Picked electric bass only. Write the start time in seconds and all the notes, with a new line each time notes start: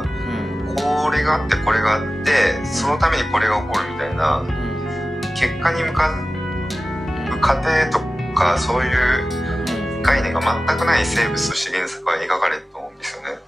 0.04 F#1
1.16 C#2
1.52 F#1
2.64 E1
3.00 F#1
4.12 G#1
4.49 F#1
5.23 G#1
5.59 F1
5.97 F#1
7.08 D#2
7.45 B1
8.56 D#2
8.93 E2
9.48 E2
10.04 E2
11.15 D2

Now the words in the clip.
うん。これがあってこれがあってそのためにこれが起こるみたいな。うん。結果に向かう過程とかそういううん。概念が全くない生物として原作は描かれると思うんですよね。